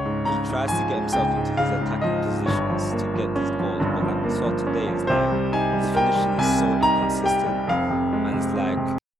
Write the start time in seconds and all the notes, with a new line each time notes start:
Already playing: C#2 C#5
0.05 G#2
0.25 C#3 A#5
0.49 G#2
0.68 F3 G#5
0.94 G#2
1.13 C#2 G5
1.37 G#2
1.57 C#3 F5
1.81 G#2
2.01 F3 D#5
2.25 G#2
2.46 G1 G2 C#5
2.70 F3
2.92 A#3
3.14 F3
3.36 C#4
3.59 F3
3.80 G1 G2
4.01 F3
4.24 A#3
4.46 F3
4.67 C#4
4.88 F3
5.07 C2 C3 C5
5.32 G3
5.52 D#4 G#5
5.73 G3
5.94 A#4 G5
6.15 G3
6.38 C2 C3 G#5
6.59 G3
6.81 D#4 A#5
7.02 G3
7.23 G4 G5
7.47 G3
7.67 F1 F2 F5
7.90 C3
8.13 G#3
8.33 C3
8.55 C4
8.77 C3